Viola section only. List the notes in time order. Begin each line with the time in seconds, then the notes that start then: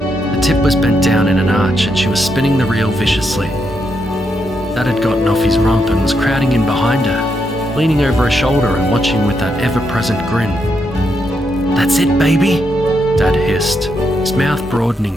Already playing: A3 F#4
4.82 A3 C#5
6.35 C#5
7.89 B4 F#5
9.42 E5
10.91 A4 C#5
11.31 A4 C#5
11.67 A4 C#5
12.07 A3 C#5
12.46 A4 C#5
12.83 A4 C#5
13.21 A4 C#5
13.59 A4 C#5
13.96 A4 D5
14.34 A4 D5
14.72 A4 D5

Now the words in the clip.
The tip was bent down in an arch and she was spinning the reel viciously. Dad had gotten off his rump and was crowding in behind her, leaning over her shoulder and watching with that ever present grin. That's it, baby, Dad hissed, his mouth broadening